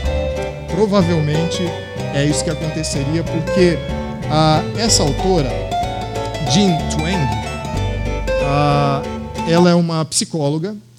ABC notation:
X:1
M:3/4
L:1/8
Q:"Swing" 1/4=187
K:G
V:1 name="Steel-string acoustic guitar"
c2 z4 | d2 B ^c d2 | _e2 c d e2 | ^c2 A =c ^c2 |
z4 A _B | B d f _e =e =f | f A ^c e f =f | e g a f e _e |
d3 c B2- | B2 z2 a f |]
V:2 name="Steel-string acoustic guitar"
[D,G,CDG] z [D,G,CDG] z [D,G,CDG] z | [D,F,B,DG] z [D,F,B,DG] z [D,F,B,DG] z | [C,G,C_EG] z [C,G,CEG] z [C,G,CEG] z | [E,G,^CEA] z [E,G,CEA] z [E,G,CEA] z |
[D,A,CFA] z [D,A,CFA] z [D,A,CFA] z | [D,F,B,DG] z [D,F,B,DG] z [D,F,B,DG] z | [E,G,^CEA] z [E,G,CEA] z [E,G,CEA] z | [D,A,CFA] z [D,A,CFA] z [D,A,CFA] z |
[G,B,DA] z [G,B,DA] z [G,B,DA] z | [D,A,CFA] z [D,A,CFA] z [D,A,CFA] z |]
V:3 name="Upright bass" clef=bass
D,,6 | G,,,6 | C,,6 | A,,,2 B,,,2 ^C,,2 |
D,,2 B,,,2 A,,,2 | G,,,6 | A,,,6 | D,,6 |
G,,,6 | D,,6 |]